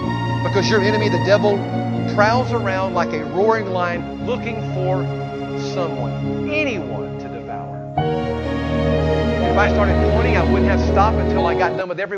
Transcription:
<<
  \new Staff \with { instrumentName = "Violin section" } { \time 4/4 \key ees \minor \tempo 4 = 61 bes''4. ges''8 f''4 des''4 | f''2.~ f''8 r8 | des''8 ees''4. bes'8 ces''8 bes'4 | }
  \new Staff \with { instrumentName = "Grand piano" } { \time 4/4 \key ees \minor << { r1 | r2. r8 f''8 | ges''4. f''8 ees''4. aes''8 | } \\ { bes,,16 f,16 bes16 des''16 bes'16 f''16 bes'16 des''16 bes,,16 f,16 bes16 des''16 bes'16 f''16 bes'16 des''16 | des,16 aes,16 aes16 ees''16 aes'16 f''16 aes'16 ees''16 des,16 aes,16 aes16 ees''16 aes'16 f''16 aes'16 ees''16 | ees,16 bes,16 des'16 ees''16 des''16 ees''16 des''16 ees''16 ees,16 bes,16 des'16 ees''16 des''16 ees''16 des''16 ees''16 | } >> }
  \new Staff \with { instrumentName = "Viola section" } { \time 4/4 \key ees \minor << { f'8 f4. bes'4 bes'4 | aes'1 | bes'8 des''8 bes'4 aes'8 ges'8 aes'8 ges'8 | } \\ { des'2 des'4 f'8 ees'8 | des'1 | r1 | } >> }
  \new Staff \with { instrumentName = "Violin section" } { \time 4/4 \key ees \minor << { r1 | r1 | bes'4 aes'8 ges'4. ges'4 | } \\ { r1 | r1 | bes2 ees'4 ges'4 | } >> }
  \new Staff \with { instrumentName = "Cello section" } { \clef bass \time 4/4 \key ees \minor bes,1 | des1 | ees,1 | }
  \new Staff \with { instrumentName = "Double bass section" } { \clef bass \time 4/4 \key ees \minor r1 | r1 | ees,1 | }
>>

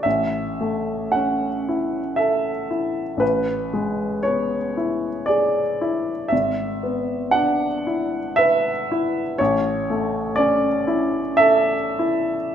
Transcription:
\new Staff \with { instrumentName = "Upright piano" } { \time 3/4 \key a \major \tempo 4 = 58 << { e''4 fis''4 e''4 | b'4 cis''4 d''4 | e''4 fis''4 e''4 | cis''4 d''4 e''4 | } \\ { a,,8 a8 cis'8 e'8 a'8 e'8 | a,,8 gis8 b8 e'8 gis'8 e'8 | gis,,8 b8 d'8 e'8 b'8 e'8 | a,,8 a8 cis'8 e'8 a'8 e'8 | } >> }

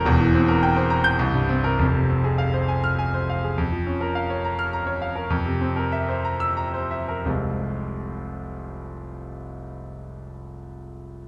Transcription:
\new Staff \with { instrumentName = "Grand piano" } { \time 3/4 \key f \minor \tempo 4 = 99 << { r4. r16 g'''16 r8. bes'16 | r4. r16 f'''8 r8. | r4. r16 f'''8 r8. | r4. r16 e'''8 r8. |
<f,, c, f aes c' f'>2.~ | <f,, c, f aes c' f'>2. | } \\ { <e,, e,>16 e16 c'16 bes'16 g''16 c''16 bes''8 c,16 g,16 c'8 | <f,, f,>16 c16 c'16 aes'16 f''16 c''16 aes''8 aes''16 c''16 f''16 aes'16 | f,16 f16 des'16 bes'16 f''16 des''16 bes''8 bes''16 des''16 f''16 bes'16 | f,16 c16 c'16 bes'16 e''16 c''16 bes''8 bes''16 c''16 e''16 bes'16 |
r2. | r2. | } >> }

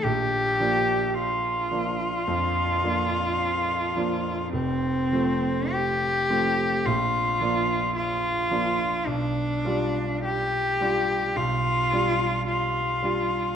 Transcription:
<<
  \new Staff \with { instrumentName = "Cello" } { \time 4/4 \key bes \lydian \tempo 4 = 54 g'4 f'2. | c'4 g'4 f'4 f'4 | d'4 g'4 f'4 f'4 | }
  \new Staff \with { instrumentName = "Grand piano" } { \time 4/4 \key bes \lydian bes,,8 <f bes d'>4 <f bes d'>8 f,8 <f bes d'>4 <f bes d'>8 | f,,8 <f a c'>4 <f a c'>8 bes,,8 <f bes d'>4 <f bes d'>8 | b,,8 <g d' f'>4 <g d' f'>8 b,,8 <g d' f'>4 <g d' f'>8 | }
>>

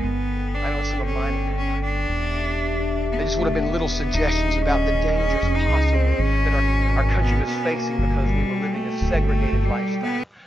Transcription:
<<
  \new Staff \with { instrumentName = "Ambient pad" } { \time 4/4 \key ees \mixolydian \tempo 4 = 117 << { <a' g''>1 | <g' e''>1 | <aes' ees''>1 | <bes' aes''>1 |
<a' g''>1 | } \\ { ces'1 | d'1 | des'1 | ces1~ |
ces1 | } >> }
  \new Staff \with { instrumentName = "Cello" } { \time 4/4 \key ees \mixolydian b4 d'4 des'4 des'8 d'8~ | d'2 b8 a8 b4 | ees'4 des'4 des'8. ees'8. c'8 | des'2 ces'8 ces'8 bes4 |
g4 a4 a8. g8. b8 | }
  \new Staff \with { instrumentName = "Analog synth bass" } { \clef bass \time 4/4 \key ees \mixolydian g,,1 | e,,1 | ees,,2~ ees,,8 f,,8 des,4 | aes,,2~ aes,,8 r4 g,,8~ |
g,,8 r4 d,,16 g,,8. g,,16 r4 r16 | }
>>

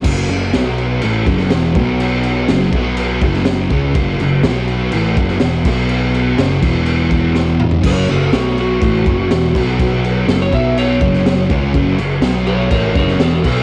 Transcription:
<<
  \new Staff \with { instrumentName = "Electric slide guitar" } { \time 4/4 \key b \major \tempo 4 = 123 r1 | r1 | r1 | r1 |
<ais' cis''>8 <fis' a'>8 <a fis'>8 fis'2~ fis'8~ | fis'8 r8 a'16 cis''16 e''8 cis''2~ | cis''4 r8 <a' cis''>8 <ais' cis''>8 <ais' cis''>8 <fis' a'>8 <fis' a'>8 | }
  \new Staff \with { instrumentName = "Distorted electric guitar" } { \clef bass \time 4/4 \key b \major <fis, cis fis>8 <fis, cis>8 <b, fis b>4 <a, e a>8 <fis, cis fis>8 <e, b, e>8 <b, fis b>8~ | <b, fis b>4 <fis, cis fis>8 <b, fis b>4 <fis, cis fis>4 <cis gis cis'>8 | <fis, cis fis>8 <fis, cis>8 <b, fis b>4 <a, e a>8 <fis, cis fis>8 <e, b, e>8 <b, fis b>8~ | <b, fis b>4 <fis, cis fis>8 <e, b, e>2~ <e, b, e>8 |
<fis, cis fis>8 <fis, cis>8 <b, fis b>4 <a, e a>8 <fis, cis fis>8 <e, b, e>8 <b, fis b>8~ | <b, fis b>4 <fis, cis fis>8 <b, fis b>4 <fis, cis fis>4 <cis gis cis'>8 | <fis, cis fis>8 <fis, cis>8 <b, fis b>4 <a, e a>8 <fis, cis fis>8 <e, b, e>8 <b, fis b>8 | }
  \new Staff \with { instrumentName = "Picked electric bass" } { \clef bass \time 4/4 \key b \major fis,,8 fis,,8 b,,4 a,,8 fis,,8 e,,8 b,,8~ | b,,4 fis,,8 b,,4 fis,,4 cis,8 | fis,,8 fis,,8 b,,4 a,,8 fis,,8 e,,8 b,,8~ | b,,4 fis,,8 e,,2~ e,,8 |
fis,,8 fis,,8 b,,4 a,,8 fis,,8 e,,8 b,,8~ | b,,4 fis,,8 b,,4 fis,,4 cis,8 | fis,,8 fis,,8 b,,4 a,,8 fis,,8 e,,8 b,,8 | }
  \new DrumStaff \with { instrumentName = "Drums" } \drummode { \time 4/4 <cymc bd>8 cymc8 <cymc sn>8 cymc8 cymc8 <cymc bd>16 sn16 <cymc sn>8 <cymc bd>8 | cymc8 cymc8 <cymc sn>8 <cymc bd>8 cymc8 <cymc bd>16 sn16 <cymc sn>8 <cymc bd>8 | <cymc bd>8 cymc8 <cymc sn>8 cymc8 cymc8 <cymc bd>16 sn16 <cymc sn>8 <cymc bd>8 | cymc8 cymc8 <cymc sn>8 <cymc bd>8 cymc8 <cymc bd>8 sn8 toml16 tomfh16 |
<cymc bd>8 cymc8 <cymc sn>8 cymc8 <cymc bd>8 <cymc bd>8 <cymc sn>8 <cymc bd>8 | <cymc bd>8 cymc8 <cymc sn>8 <cymc bd>8 cymc8 <cymc bd>16 sn16 <cymc sn>8 <cymc bd>8 | <cymc bd>8 cymc8 <cymc sn>8 cymc8 <cymc bd>8 <cymc bd>16 sn16 <cymc sn>8 <cymc bd>8 | }
>>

